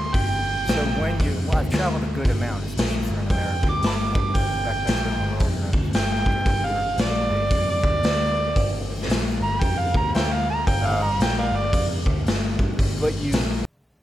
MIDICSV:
0, 0, Header, 1, 4, 480
1, 0, Start_track
1, 0, Tempo, 526778
1, 132, Time_signature, 4, 2, 24, 8
1, 12440, End_track
2, 0, Start_track
2, 0, Title_t, "Harmonica"
2, 0, Program_c, 0, 22
2, 0, Note_on_c, 0, 84, 85
2, 130, Note_on_c, 0, 79, 111
2, 144, Note_off_c, 0, 84, 0
2, 1061, Note_off_c, 0, 79, 0
2, 3025, Note_on_c, 0, 79, 86
2, 3327, Note_off_c, 0, 79, 0
2, 3359, Note_on_c, 0, 86, 88
2, 3499, Note_off_c, 0, 86, 0
2, 3521, Note_on_c, 0, 81, 62
2, 3521, Note_on_c, 0, 83, 62
2, 3521, Note_on_c, 0, 86, 88
2, 3585, Note_off_c, 0, 83, 0
2, 3596, Note_off_c, 0, 81, 0
2, 3977, Note_on_c, 0, 79, 116
2, 3990, Note_off_c, 0, 86, 0
2, 4902, Note_off_c, 0, 79, 0
2, 5421, Note_on_c, 0, 79, 92
2, 5568, Note_off_c, 0, 79, 0
2, 5580, Note_on_c, 0, 79, 99
2, 6062, Note_on_c, 0, 77, 89
2, 6076, Note_off_c, 0, 79, 0
2, 6364, Note_off_c, 0, 77, 0
2, 6383, Note_on_c, 0, 74, 91
2, 6995, Note_off_c, 0, 74, 0
2, 7020, Note_on_c, 0, 74, 111
2, 7944, Note_off_c, 0, 74, 0
2, 8594, Note_on_c, 0, 82, 95
2, 8754, Note_on_c, 0, 79, 84
2, 8768, Note_off_c, 0, 82, 0
2, 8922, Note_on_c, 0, 77, 88
2, 8936, Note_off_c, 0, 79, 0
2, 9076, Note_off_c, 0, 77, 0
2, 9082, Note_on_c, 0, 82, 108
2, 9239, Note_off_c, 0, 82, 0
2, 9247, Note_on_c, 0, 72, 56
2, 9247, Note_on_c, 0, 76, 56
2, 9247, Note_on_c, 0, 79, 80
2, 9303, Note_off_c, 0, 72, 0
2, 9328, Note_off_c, 0, 76, 0
2, 9412, Note_on_c, 0, 77, 85
2, 9426, Note_off_c, 0, 79, 0
2, 9564, Note_off_c, 0, 77, 0
2, 9569, Note_on_c, 0, 82, 94
2, 9717, Note_off_c, 0, 82, 0
2, 9722, Note_on_c, 0, 79, 102
2, 9890, Note_on_c, 0, 77, 90
2, 9904, Note_off_c, 0, 79, 0
2, 10038, Note_off_c, 0, 77, 0
2, 10044, Note_on_c, 0, 82, 84
2, 10200, Note_off_c, 0, 82, 0
2, 10223, Note_on_c, 0, 79, 102
2, 10370, Note_off_c, 0, 79, 0
2, 10377, Note_on_c, 0, 70, 68
2, 10377, Note_on_c, 0, 74, 68
2, 10377, Note_on_c, 0, 77, 97
2, 10443, Note_off_c, 0, 74, 0
2, 10447, Note_off_c, 0, 70, 0
2, 10542, Note_on_c, 0, 74, 101
2, 10555, Note_off_c, 0, 77, 0
2, 10786, Note_off_c, 0, 74, 0
2, 12440, End_track
3, 0, Start_track
3, 0, Title_t, "Picked electric bass"
3, 0, Program_c, 1, 34
3, 0, Note_on_c, 1, 38, 88
3, 94, Note_off_c, 1, 38, 0
3, 131, Note_on_c, 1, 31, 82
3, 577, Note_off_c, 1, 31, 0
3, 613, Note_on_c, 1, 34, 84
3, 890, Note_off_c, 1, 34, 0
3, 912, Note_on_c, 1, 31, 84
3, 1079, Note_off_c, 1, 31, 0
3, 1093, Note_on_c, 1, 41, 92
3, 1369, Note_off_c, 1, 41, 0
3, 1392, Note_on_c, 1, 38, 90
3, 1559, Note_off_c, 1, 38, 0
3, 1571, Note_on_c, 1, 38, 89
3, 2016, Note_off_c, 1, 38, 0
3, 2053, Note_on_c, 1, 31, 82
3, 2497, Note_off_c, 1, 31, 0
3, 2526, Note_on_c, 1, 34, 87
3, 2804, Note_off_c, 1, 34, 0
3, 2824, Note_on_c, 1, 31, 73
3, 2993, Note_off_c, 1, 31, 0
3, 3009, Note_on_c, 1, 41, 99
3, 3286, Note_off_c, 1, 41, 0
3, 3312, Note_on_c, 1, 38, 85
3, 3477, Note_off_c, 1, 38, 0
3, 3489, Note_on_c, 1, 31, 84
3, 3766, Note_off_c, 1, 31, 0
3, 3784, Note_on_c, 1, 43, 90
3, 3953, Note_off_c, 1, 43, 0
3, 3965, Note_on_c, 1, 31, 91
3, 4412, Note_off_c, 1, 31, 0
3, 4447, Note_on_c, 1, 34, 96
3, 4724, Note_off_c, 1, 34, 0
3, 4742, Note_on_c, 1, 31, 79
3, 4911, Note_off_c, 1, 31, 0
3, 4927, Note_on_c, 1, 41, 97
3, 5204, Note_off_c, 1, 41, 0
3, 5228, Note_on_c, 1, 38, 95
3, 5394, Note_off_c, 1, 38, 0
3, 5411, Note_on_c, 1, 31, 76
3, 5686, Note_off_c, 1, 31, 0
3, 5706, Note_on_c, 1, 43, 101
3, 5874, Note_off_c, 1, 43, 0
3, 5886, Note_on_c, 1, 31, 75
3, 6331, Note_off_c, 1, 31, 0
3, 6361, Note_on_c, 1, 34, 93
3, 6640, Note_off_c, 1, 34, 0
3, 6658, Note_on_c, 1, 31, 87
3, 6829, Note_off_c, 1, 31, 0
3, 6842, Note_on_c, 1, 41, 99
3, 7121, Note_off_c, 1, 41, 0
3, 7142, Note_on_c, 1, 38, 92
3, 7311, Note_off_c, 1, 38, 0
3, 7320, Note_on_c, 1, 38, 96
3, 7768, Note_off_c, 1, 38, 0
3, 7802, Note_on_c, 1, 31, 85
3, 8249, Note_off_c, 1, 31, 0
3, 8278, Note_on_c, 1, 34, 82
3, 8559, Note_off_c, 1, 34, 0
3, 8573, Note_on_c, 1, 31, 75
3, 8746, Note_off_c, 1, 31, 0
3, 8763, Note_on_c, 1, 41, 99
3, 9042, Note_off_c, 1, 41, 0
3, 9063, Note_on_c, 1, 38, 80
3, 9232, Note_off_c, 1, 38, 0
3, 9245, Note_on_c, 1, 38, 91
3, 9692, Note_off_c, 1, 38, 0
3, 9728, Note_on_c, 1, 31, 88
3, 10174, Note_off_c, 1, 31, 0
3, 10202, Note_on_c, 1, 34, 86
3, 10482, Note_off_c, 1, 34, 0
3, 10496, Note_on_c, 1, 31, 81
3, 10669, Note_off_c, 1, 31, 0
3, 10689, Note_on_c, 1, 41, 91
3, 10966, Note_off_c, 1, 41, 0
3, 10993, Note_on_c, 1, 38, 95
3, 11158, Note_off_c, 1, 38, 0
3, 11171, Note_on_c, 1, 31, 79
3, 11447, Note_off_c, 1, 31, 0
3, 11472, Note_on_c, 1, 43, 89
3, 11638, Note_off_c, 1, 43, 0
3, 11654, Note_on_c, 1, 31, 82
3, 12098, Note_off_c, 1, 31, 0
3, 12132, Note_on_c, 1, 34, 81
3, 12409, Note_off_c, 1, 34, 0
3, 12440, End_track
4, 0, Start_track
4, 0, Title_t, "Drums"
4, 129, Note_on_c, 9, 36, 102
4, 129, Note_on_c, 9, 46, 56
4, 220, Note_off_c, 9, 36, 0
4, 221, Note_off_c, 9, 46, 0
4, 615, Note_on_c, 9, 46, 51
4, 631, Note_on_c, 9, 38, 103
4, 706, Note_off_c, 9, 46, 0
4, 723, Note_off_c, 9, 38, 0
4, 1092, Note_on_c, 9, 36, 104
4, 1095, Note_on_c, 9, 46, 60
4, 1183, Note_off_c, 9, 36, 0
4, 1186, Note_off_c, 9, 46, 0
4, 1390, Note_on_c, 9, 36, 104
4, 1481, Note_off_c, 9, 36, 0
4, 1567, Note_on_c, 9, 46, 46
4, 1584, Note_on_c, 9, 38, 97
4, 1658, Note_off_c, 9, 46, 0
4, 1675, Note_off_c, 9, 38, 0
4, 2050, Note_on_c, 9, 36, 99
4, 2050, Note_on_c, 9, 46, 51
4, 2141, Note_off_c, 9, 46, 0
4, 2142, Note_off_c, 9, 36, 0
4, 2527, Note_on_c, 9, 46, 57
4, 2544, Note_on_c, 9, 38, 117
4, 2618, Note_off_c, 9, 46, 0
4, 2635, Note_off_c, 9, 38, 0
4, 3008, Note_on_c, 9, 36, 105
4, 3010, Note_on_c, 9, 46, 56
4, 3099, Note_off_c, 9, 36, 0
4, 3101, Note_off_c, 9, 46, 0
4, 3309, Note_on_c, 9, 36, 94
4, 3400, Note_off_c, 9, 36, 0
4, 3486, Note_on_c, 9, 46, 54
4, 3503, Note_on_c, 9, 38, 98
4, 3577, Note_off_c, 9, 46, 0
4, 3594, Note_off_c, 9, 38, 0
4, 3784, Note_on_c, 9, 36, 112
4, 3875, Note_off_c, 9, 36, 0
4, 3961, Note_on_c, 9, 46, 56
4, 3965, Note_on_c, 9, 36, 100
4, 4052, Note_off_c, 9, 46, 0
4, 4056, Note_off_c, 9, 36, 0
4, 4438, Note_on_c, 9, 46, 56
4, 4455, Note_on_c, 9, 38, 105
4, 4529, Note_off_c, 9, 46, 0
4, 4546, Note_off_c, 9, 38, 0
4, 4920, Note_on_c, 9, 46, 57
4, 4925, Note_on_c, 9, 36, 108
4, 5011, Note_off_c, 9, 46, 0
4, 5016, Note_off_c, 9, 36, 0
4, 5224, Note_on_c, 9, 36, 108
4, 5315, Note_off_c, 9, 36, 0
4, 5404, Note_on_c, 9, 46, 55
4, 5421, Note_on_c, 9, 38, 94
4, 5496, Note_off_c, 9, 46, 0
4, 5512, Note_off_c, 9, 38, 0
4, 5705, Note_on_c, 9, 36, 98
4, 5797, Note_off_c, 9, 36, 0
4, 5886, Note_on_c, 9, 36, 109
4, 5886, Note_on_c, 9, 46, 51
4, 5977, Note_off_c, 9, 36, 0
4, 5977, Note_off_c, 9, 46, 0
4, 6358, Note_on_c, 9, 46, 50
4, 6374, Note_on_c, 9, 38, 107
4, 6449, Note_off_c, 9, 46, 0
4, 6465, Note_off_c, 9, 38, 0
4, 6839, Note_on_c, 9, 46, 58
4, 6841, Note_on_c, 9, 36, 106
4, 6930, Note_off_c, 9, 46, 0
4, 6932, Note_off_c, 9, 36, 0
4, 7140, Note_on_c, 9, 36, 105
4, 7231, Note_off_c, 9, 36, 0
4, 7318, Note_on_c, 9, 46, 54
4, 7334, Note_on_c, 9, 38, 108
4, 7409, Note_off_c, 9, 46, 0
4, 7425, Note_off_c, 9, 38, 0
4, 7801, Note_on_c, 9, 36, 98
4, 7803, Note_on_c, 9, 46, 59
4, 7892, Note_off_c, 9, 36, 0
4, 7895, Note_off_c, 9, 46, 0
4, 8211, Note_on_c, 9, 38, 31
4, 8289, Note_on_c, 9, 46, 60
4, 8302, Note_off_c, 9, 38, 0
4, 8305, Note_on_c, 9, 38, 109
4, 8380, Note_off_c, 9, 46, 0
4, 8396, Note_off_c, 9, 38, 0
4, 8762, Note_on_c, 9, 36, 108
4, 8767, Note_on_c, 9, 46, 53
4, 8853, Note_off_c, 9, 36, 0
4, 8858, Note_off_c, 9, 46, 0
4, 9061, Note_on_c, 9, 36, 90
4, 9152, Note_off_c, 9, 36, 0
4, 9244, Note_on_c, 9, 46, 51
4, 9260, Note_on_c, 9, 38, 96
4, 9335, Note_off_c, 9, 46, 0
4, 9351, Note_off_c, 9, 38, 0
4, 9724, Note_on_c, 9, 36, 103
4, 9730, Note_on_c, 9, 46, 59
4, 9816, Note_off_c, 9, 36, 0
4, 9821, Note_off_c, 9, 46, 0
4, 10207, Note_on_c, 9, 46, 52
4, 10223, Note_on_c, 9, 38, 110
4, 10298, Note_off_c, 9, 46, 0
4, 10314, Note_off_c, 9, 38, 0
4, 10689, Note_on_c, 9, 36, 105
4, 10690, Note_on_c, 9, 46, 61
4, 10780, Note_off_c, 9, 36, 0
4, 10781, Note_off_c, 9, 46, 0
4, 10990, Note_on_c, 9, 36, 98
4, 11081, Note_off_c, 9, 36, 0
4, 11175, Note_on_c, 9, 46, 54
4, 11192, Note_on_c, 9, 38, 98
4, 11266, Note_off_c, 9, 46, 0
4, 11283, Note_off_c, 9, 38, 0
4, 11473, Note_on_c, 9, 36, 108
4, 11564, Note_off_c, 9, 36, 0
4, 11654, Note_on_c, 9, 36, 101
4, 11661, Note_on_c, 9, 46, 64
4, 11745, Note_off_c, 9, 36, 0
4, 11752, Note_off_c, 9, 46, 0
4, 12138, Note_on_c, 9, 46, 63
4, 12155, Note_on_c, 9, 38, 111
4, 12230, Note_off_c, 9, 46, 0
4, 12246, Note_off_c, 9, 38, 0
4, 12440, End_track
0, 0, End_of_file